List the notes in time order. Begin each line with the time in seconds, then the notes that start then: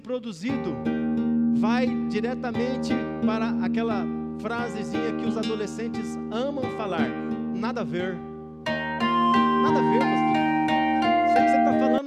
0.49 D#2 G4
0.85 A#3 D#4 G4
1.17 A#3
1.87 G4
2.54 D#2 G4
2.89 A#3 D#4 G4
3.22 A#3
3.91 G4
4.58 D#2 G4
4.93 A#3 D#4 G4
5.26 G#3
5.43 A#3
5.94 G4
6.62 D#2 G4
6.98 A#3 D#4 G4
7.31 A#3
7.99 G4
8.66 D#2 D#4
9.00 A#3 F4 C6
9.34 A#3 D#4 G4
9.68 D#3 A#5
10.01 F4 G5
10.35 D#4
10.68 D#2 D#4 G5
11.02 A#3 F4 F5
11.36 A#3 D#4 G4
11.40 G4
11.72 D#3 D#5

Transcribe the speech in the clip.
produzido vai diretamente para aquela frasezinha que os adolescentes amam falar: nada a ver. Nada a ver, pastor. Sei que você está falando,